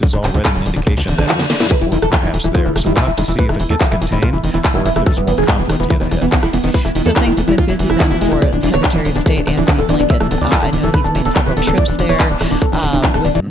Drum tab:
HH |xxoxxooxxxoxxxox|xxoxx-oxx-oxxxox|xxoxx-oxx-oxxxox|xxoxx-oxx-oxxxox|
CP |--x-x-------x---|----x-------x---|----x-------x---|----x-------x---|
SD |-r--r---r--r-ooo|r--r---r--r---r-|-r---r--r---r--r|---r--r---r--r--|
BD |o---o---o-------|o---o---o---o---|o---o---o---o---|o---o---o---o---|

HH |xxoxxooxxxoxxxox|xxoxx-oxx-oxxxox|xxoxx-oxx-oxxxox|xxoxx-oxx-oxxxox|
CP |----x-------x---|----x-------x---|----x-------x---|----x-------x---|
SD |-r--r---r--r---r|r--r---r--r---r-|-r---r--r---r--r|---r--r---r--r--|
BD |o---o---o---o---|o---o---o---o---|o---o---o---o---|o---o---o---o---|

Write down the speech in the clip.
is already an indication that we're, we're, we're, perhaps there. So we'll have to see if it gets contained or if there's more conflict yet ahead. So things have been busy then for Secretary of State Anthony Blinken. Uh, I know he's made several trips there uh, with mm-hmm.